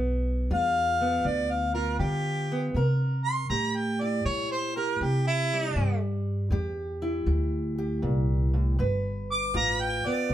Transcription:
Already playing: upright bass B1, steel-string acoustic guitar G2 B3
0.51 upright bass E2, steel-string acoustic guitar G3 F4, harmonica F5
1.01 steel-string acoustic guitar B3
1.24 upright bass D2, steel-string acoustic guitar D3, harmonica D5
1.51 harmonica F5
1.74 steel-string acoustic guitar F4, harmonica A#4
1.99 upright bass D3, steel-string acoustic guitar G3, harmonica G4
2.52 steel-string acoustic guitar B3
2.75 upright bass C3, steel-string acoustic guitar C3 A#4
3.24 harmonica C6
3.49 upright bass A2, steel-string acoustic guitar G3 G4, harmonica A#5
3.77 harmonica G5
4.01 steel-string acoustic guitar E4, harmonica D5
4.25 upright bass A#2, steel-string acoustic guitar G3, harmonica C#5
4.52 harmonica C5
4.76 steel-string acoustic guitar G4, harmonica A#4
5.01 upright bass C3, steel-string acoustic guitar G3, harmonica G4
5.27 harmonica E4
5.53 steel-string acoustic guitar G3
5.76 upright bass G2, steel-string acoustic guitar C3 G3
6.51 upright bass E2, steel-string acoustic guitar G3 G4
7.02 steel-string acoustic guitar E4
7.26 upright bass D2, steel-string acoustic guitar G3
7.78 steel-string acoustic guitar G4
8.02 upright bass C2, steel-string acoustic guitar A#2
8.54 steel-string acoustic guitar A2
8.79 upright bass G1, steel-string acoustic guitar G2 B4
9.31 harmonica D6
9.54 upright bass A1, steel-string acoustic guitar G3 F4, harmonica A#5
9.81 harmonica G5
10.06 steel-string acoustic guitar B3, harmonica D5, muted upright bass stroke
10.29 upright bass B1, steel-string acoustic guitar D3

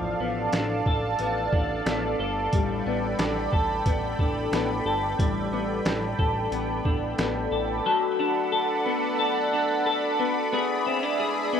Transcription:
Already playing: analog synth bass A1, clean electric guitar F3 B3 D4 A4, analog synth pad A4 D5 F5 A5
0.20 analog synth bass A1, clean electric guitar B3
0.53 analog synth bass A1, clean electric guitar D4, snare, closed hi-hat
0.86 analog synth bass A1, clean electric guitar A4, kick
1.19 analog synth bass A1, clean electric guitar B3, closed hi-hat
1.53 analog synth bass A1, clean electric guitar D4, kick
1.86 analog synth bass A1, clean electric guitar B3, snare, closed hi-hat
2.19 analog synth bass G1, clean electric guitar A4
2.53 analog synth bass A1, clean electric guitar G3, analog synth pad G5 B5, kick, closed hi-hat
2.86 analog synth bass A1, clean electric guitar B3
3.19 analog synth bass A1, clean electric guitar D4, snare, closed hi-hat
3.52 analog synth bass A1, clean electric guitar A4, kick
3.86 analog synth bass A1, clean electric guitar B3, kick, closed hi-hat
4.19 analog synth bass A1, clean electric guitar D4, kick
4.52 analog synth bass A1, clean electric guitar B3, snare, closed hi-hat
4.85 analog synth bass G1, clean electric guitar A4
5.19 analog synth bass A1, clean electric guitar G3, kick, closed hi-hat
5.52 analog synth bass A1, clean electric guitar B3
5.85 analog synth bass A1, clean electric guitar D4, snare, closed hi-hat
6.19 analog synth bass A1, clean electric guitar A4, kick
6.51 analog synth bass A1, clean electric guitar B3, closed hi-hat
6.85 analog synth bass A1, clean electric guitar D4, kick
7.18 analog synth bass A1, clean electric guitar B3, snare, closed hi-hat
7.51 analog synth bass A1, clean electric guitar A4
7.85 clean electric guitar F#3 A4, analog synth pad A4 D5 F#5 B5
8.19 clean electric guitar D4
8.52 clean electric guitar A4
8.86 clean electric guitar B3
9.19 clean electric guitar A4
9.53 clean electric guitar D4
9.86 clean electric guitar A4
10.19 clean electric guitar B3
10.52 clean electric guitar B3 G#4, analog synth pad G#4 E5
10.86 clean electric guitar C4
11.03 clean electric guitar D4
11.20 clean electric guitar G#4
11.53 clean electric guitar B3

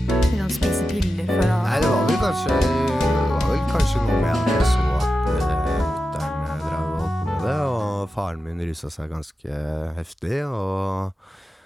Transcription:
Already playing: upright bass B1
0.08 grand piano F#3 B3 E4 A4 C#5, ride
0.22 upright bass D2, hi-hat pedal, ride
0.49 snare, ride
0.61 upright bass E2, grand piano G#3 C#4 F#4 B4 D5, hi-hat pedal, ride
0.89 ride
1.00 upright bass F#2, ride
1.28 grand piano G#3 C#4 F#4 B4 D5
1.41 upright bass A2, ride
1.70 muted trumpet C#4
1.80 upright bass G#2, grand piano F#3 B3 E4 A4 C#5, muted trumpet E4, hi-hat pedal, ride
2.08 muted trumpet F#4, snare, ride
2.19 upright bass F#2
2.47 grand piano G#3 C#4 F#4 B4 D5, muted trumpet E4, kick, ride
2.60 upright bass E2, muted trumpet E4, hi-hat pedal, ride
2.88 muted trumpet D4, ride
3.00 upright bass D2, grand piano E3 A3 D4 G#4 B4, hi-hat pedal, ride
3.29 muted trumpet C#4
3.40 upright bass B1, ride
3.67 snare
3.79 upright bass G#1, hi-hat pedal, ride
4.07 grand piano G#3 C#4 F#4 B4 D5, muted trumpet C#4
4.19 upright bass A1, muted trumpet E4
4.33 snare
4.46 grand piano A3 D4 G#4 C#5 E5, snare
4.59 upright bass B1, muted trumpet F#4, kick, crash
5.00 muted trumpet G#4, closed hi-hat
5.25 grand piano E3 A3 D4 G#4 B4, open hi-hat
5.40 muted trumpet F#4, closed hi-hat
5.65 grand piano G#3 C#4 F#4 B4 D5, open hi-hat
5.78 upright bass D2, muted trumpet E4, open hi-hat
6.20 muted trumpet C#4, closed hi-hat
6.46 muted trumpet C#4, open hi-hat
6.60 muted trumpet E4, open hi-hat
6.97 upright bass F#2, muted trumpet F#4, open hi-hat
7.25 grand piano E3 A3 D4 G#4 B4, muted trumpet A4
7.39 muted trumpet F#4, closed hi-hat
7.53 snare
7.65 snare, open hi-hat
7.79 grand piano F#3 B3 E4 A4 D5, muted trumpet C#4, closed hi-hat
8.06 muted trumpet F#4
8.17 upright bass B1, open hi-hat
8.44 grand piano F#3 B3 E4 A4 C#5
8.59 closed hi-hat
8.85 snare, open hi-hat
8.98 grand piano A3 D4 G#4 C#5 E5, open hi-hat
9.26 snare

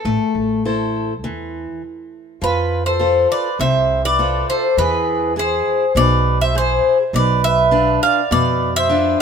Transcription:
Already playing: bouzouki A4
0.05 upright bass A1, steel-string acoustic guitar A3
0.35 upright bass A1
0.65 steel-string acoustic guitar E4 A4 C5
1.24 upright bass E2, steel-string acoustic guitar E3
2.42 upright bass F2, steel-string acoustic guitar F3, accordion F4, bouzouki B4
2.86 accordion A4, bouzouki C5
2.99 steel-string acoustic guitar F4 A4 C5
3.31 accordion B4, bouzouki D5
3.59 upright bass C2, steel-string acoustic guitar C3, accordion C5, bouzouki E5
4.05 accordion B4, bouzouki D5
4.19 steel-string acoustic guitar F4 A4 C5
4.50 accordion A4, bouzouki C5
4.77 upright bass E2, steel-string acoustic guitar E3, accordion G#4, bouzouki B4
5.36 steel-string acoustic guitar E4 G#4, accordion G#4, bouzouki C5
5.95 upright bass B1, steel-string acoustic guitar B2, accordion B4, bouzouki D5
6.41 accordion C5, bouzouki E5
6.55 steel-string acoustic guitar E4 G#4, accordion G#4, bouzouki C5
7.13 upright bass B1, steel-string acoustic guitar B2, bouzouki D5
7.18 accordion B4
7.44 accordion B4, bouzouki E5
7.71 steel-string acoustic guitar D4 F4 B4
8.03 accordion D5, bouzouki F5
8.31 upright bass F2, steel-string acoustic guitar B2, accordion B4, bouzouki D5
8.76 accordion C5, bouzouki E5
8.89 steel-string acoustic guitar D4 F4 B4

